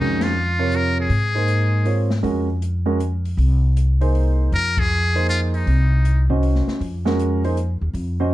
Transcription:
Already playing: F2 D#3 G#3 C#4 D#4 F#4 A#4
0.21 F4, snare, ride
0.59 C3 F4 A#4 C#5
0.72 closed hi-hat
0.76 A#4
1.00 G#4
1.09 G#2, open hi-hat
1.35 A#3 D#4 G#4 C5
1.48 closed hi-hat
1.85 C4 F4 A#4 C#5, open hi-hat
2.10 snare
2.23 F2 G#3 C#4 F#4 A#4, open hi-hat
2.62 closed hi-hat
2.86 G#3 C#4 F#4 A#4
3.00 closed hi-hat
3.25 open hi-hat
3.37 C2, open hi-hat
3.77 closed hi-hat
4.01 A#3 D#4 G#4 C5, open hi-hat
4.15 open hi-hat
4.52 F2 A#4, open hi-hat
4.77 G#4, kick, ride
5.15 A#3 D#4 G#4 C5, open hi-hat
5.29 F4, closed hi-hat
5.54 D#4, open hi-hat
5.66 C2, open hi-hat
6.05 closed hi-hat
6.30 C#4 F#4 C5 D#5, kick
6.43 open hi-hat
6.55 snare
6.67 muted upright bass stroke, snare
6.80 F2, open hi-hat
7.05 G#3 C#4 F#4 A#4, snare
7.19 closed hi-hat
7.44 A#3 D#4 G#4 C5, open hi-hat
7.57 closed hi-hat
7.81 D#2
7.93 F2, open hi-hat
8.20 C#4 F#4 C5 D#5

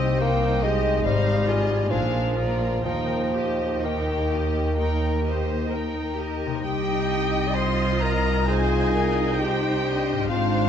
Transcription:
Already playing: C2 C3 C4 D#4 G4 D#5
0.21 A#3 D#4 C5 G5
0.62 G#3 D#4 G4 D#5
1.04 G#1 G#2 G3 D#4 C5 F5
1.46 F4 G#4 C5 D#5
1.90 A#1 A#2 F3 D4 G#4 F5
2.36 F4 G#4 A#4 D5
2.85 D#2 D#3 F3 D#4 A#4 G5
3.34 D#4 G4 D#5
3.82 D#3 D#4 G4 A#4 G5
4.31 D#4 G4 D#5
4.76 A#3 D#4 A#4 G5
5.24 D#4 G4 C5 D#5
5.69 D#4 A#4
5.74 G5
6.16 D#4 G4 D#5
6.46 C3
6.50 D#4
6.55 C5
6.63 C2 D#4 G4 D#5 G5
7.48 D5
7.54 F4 C5 D#5 C6
8.01 A#4 A#5
8.47 D#4 F4 G#4 C5 D#5 G#5
8.94 A#4
9.38 D#4 G4 C5 G5
9.82 D4 D#5
10.12 G#2
10.16 D#4
10.21 F4
10.25 C4 C5
10.30 G#1 G#2 D4 F4 C5 F5

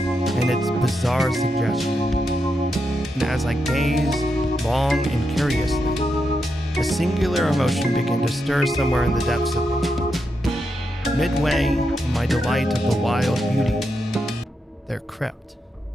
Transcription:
Already playing: F#2 C#4 F4
0.26 F3 G#3 C#4, snare, ride
0.41 G#2 F4 G#4, ride
0.75 F3 G#3 C#4
0.88 F2, hi-hat pedal, ride
1.04 snare
1.19 D#4 F#4, snare
1.34 A#2 C#4 F4, ride
1.67 F3 G#3 C#4
1.80 G#2, snare, hi-hat pedal, ride
2.13 kick
2.27 F2, ride
2.73 C#2 F3 G#3 C#4, hi-hat pedal, ride
3.04 C#2, ride
3.20 D#2 D#3 A#3 C#4 F#4, ride
3.66 C#2 A#3 D#4, hi-hat pedal, ride
3.97 ride
4.12 A#1 D#4 F#4, ride
4.44 kick
4.58 C#2, hi-hat pedal, ride
4.90 C#4 F4, ride
5.04 D#2 D#3 A#3 C#4 F#4, ride
5.36 D#2, snare
5.50 C2 D#4 F#4, hi-hat pedal, ride
5.82 C2
5.96 C#2 D#4 G#4, ride
6.43 D#2, hi-hat pedal, ride
6.75 D#4 F#4, ride
6.89 F2 F3 G#3 C#4, ride
7.21 kick
7.36 F#2 A#3 C#4, hi-hat pedal, ride
7.51 snare
7.67 snare
7.81 A#2 C#4 F4, ride
8.27 C#3, hi-hat pedal, ride
8.62 F4 G#4
8.74 C#2 F4 G#4, ride
9.07 F3 G#3 C#4
9.20 D#2, hi-hat pedal, ride
9.52 ride
9.66 C#2
9.83 snare
9.98 floor tom
10.12 A#1, snare, hi-hat pedal
10.44 E3 A#3 C#4, kick, crash
10.59 F#1
11.05 A#1 A#3 C#4, hi-hat pedal, ride
11.36 ride
11.51 C#2 C#4 E4, ride
11.84 C#2
11.97 D#2, hi-hat pedal, ride
12.13 snare
12.29 C4 D#4, snare
12.42 F2 B3, ride
12.47 G#3 C4
12.75 ride
12.90 F#2 F3 D#4 G#4, hi-hat pedal
13.22 snare, ride
13.36 G#2, snare, ride
13.68 kick
13.82 A2, hi-hat pedal, ride
14.13 G#3 C#4 F4, ride
14.28 A#2, ride

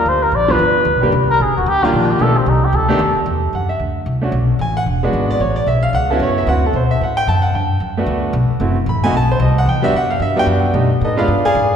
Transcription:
Already playing: A#4
0.06 D2 C5
0.23 A#4
0.32 A#1 D5
0.48 F3 G3 B3 D4 F4 B4
0.59 G1
0.85 D2
0.94 B1
1.01 G1 D#3 G3 A#3 D4 G4
1.12 C2
1.30 A#4
1.40 A#1 G#4
1.48 G1
1.57 D#1 F#4
1.66 D2 G4
1.83 D#3 G3 A#3 D4 F4
1.93 A#1 D4
2.11 G4
2.19 B1 D#3 A3 B3 D4 G4 A4
2.37 C4
2.46 C2 D#4
2.65 G4
2.73 D2 A4
2.88 D#3 A3 B3 D4 G4
2.99 D#2
3.16 muted upright bass stroke
3.26 E2
3.53 F#2 F#5
3.69 E5
3.80 D2
4.06 C2
4.21 A3 C#4 D4 F#4
4.32 B1
4.59 A1 G#5
4.77 F#5
4.86 E1
5.03 G#3 B3 D4 F#4
5.13 G#1
5.31 D5
5.40 A1 C#5
5.56 D5
5.66 B1 E5
5.83 F5
5.93 C#2 F#5
6.10 B3 C#4 E4 F#4 A4
6.19 F#2 C#5
6.38 E5
6.47 D2 B3 C4 E4 F#4 F#5
6.66 A4
6.73 B2 C5
6.91 E5
7.01 A2 F#5
7.17 G5
7.27 F#2 A5
7.42 F#5
7.54 G2 G5
7.80 F#2
7.97 A3 B3 D4 F#4
8.06 D2
8.33 B1
8.50 muted upright bass stroke
8.60 F#1 A3 C4 E4 F#4
8.86 A1 B5
9.04 A3 C4 D#4 F#4 G#5
9.13 B1
9.17 A5
9.32 C5
9.40 C2 D#5
9.58 F#5
9.66 E2 G5
9.82 G3 B3 D4 F#4 E5
9.93 F#2 F#5
10.10 F5
10.20 G2 E5
10.36 G3 B3 D4 F#4 G5
10.46 F#2
10.73 B2 G3 A3 D4 D#4
11.01 A2 D#4 A4 B4 D#5
11.17 G#3 B3 D4 F4 B4 D5 F5
11.28 G2
11.45 G#4 D5 F5 G#5
11.55 G#2

